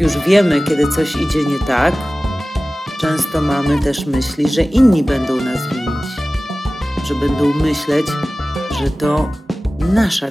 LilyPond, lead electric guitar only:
\new Staff \with { instrumentName = "Lead electric guitar" } { \time 4/4 \key d \mixolydian \tempo 4 = 95 d''8 f''8 fis''8. d''4 c''4 c''16~ | c''8 d''4. r2 | d''8 f''8 fis''8. d''4 c''4 c''16~ | c''8 d''4. r2 | }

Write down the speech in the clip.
już wiemy, kiedy coś idzie nie tak, często mamy też myśli, że inni będą nas winić, że będą myśleć, że to nasza